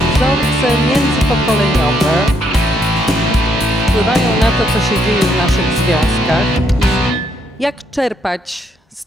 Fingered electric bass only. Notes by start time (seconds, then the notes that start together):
0.15 D2
0.42 D2
0.69 D2
0.94 D2
1.21 D2
1.49 D2
1.74 B2
2.01 D2
2.27 G#1
2.54 A1
2.80 A1
3.07 A1
3.34 A1
3.61 A1
3.88 F#2
4.15 A#1
4.41 B1
4.68 B1
4.96 B1
5.22 B1
5.48 B1
5.77 B1
6.02 A2
6.31 B1
6.57 B1
6.82 B1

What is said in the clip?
wzorce międzypokoleniowe wpływają na to, co się dzieje w naszych związkach i jak czerpać z